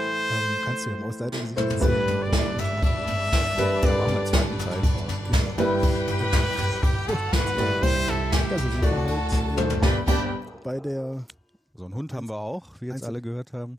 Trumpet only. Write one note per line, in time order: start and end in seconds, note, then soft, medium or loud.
0.00 1.58 C5 loud
1.84 2.24 B4 loud
2.22 2.61 D5 medium
2.60 2.84 E5 medium
2.85 3.87 E5 loud
3.86 4.34 D5 loud
5.83 6.85 B4 loud
6.83 7.09 G4 medium
7.08 7.34 A4 loud
7.33 7.84 B4 loud
7.83 8.11 C5 loud
8.09 8.35 A4 loud
8.34 8.87 G4 loud
8.86 9.59 F#4 medium
9.84 9.98 G4 medium
10.08 10.32 G4 medium